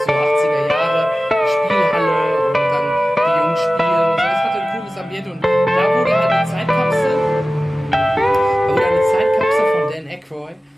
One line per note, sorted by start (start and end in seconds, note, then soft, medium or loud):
0.08 0.65 A4 medium
0.08 0.71 D5 loud
0.70 1.28 C5 medium
0.70 1.33 E5 medium
1.31 1.67 A4 medium
1.31 1.69 D5 medium
1.70 1.92 B4 medium
1.70 1.94 D5 medium
1.93 2.51 A4 medium
1.93 2.54 C5 medium
2.55 3.13 B4 medium
2.55 3.19 D5 medium
3.17 3.76 B4 medium
3.17 3.78 E5 medium
3.79 4.15 B4 medium
3.79 4.16 E5 medium
4.18 4.76 E5 medium
4.18 4.76 G5 medium
5.44 5.65 A4 medium
5.44 5.66 C5 medium
5.67 6.03 A4 medium
5.67 6.06 D5 medium
6.05 6.27 C5 medium
6.05 6.29 E5 medium
6.30 6.40 E5 medium
6.30 6.42 G5 medium
6.69 6.90 B4 medium
6.69 6.93 D5 medium
6.92 7.38 A4 medium
6.92 7.39 C5 medium
7.93 8.15 E5 medium
7.93 8.17 G5 medium
8.17 8.75 G4 medium
8.17 8.74 B4 medium
8.77 9.37 A4 medium
8.77 8.88 B4 medium
8.88 9.42 C5 medium
9.41 9.89 A4 medium
9.41 9.87 D5 medium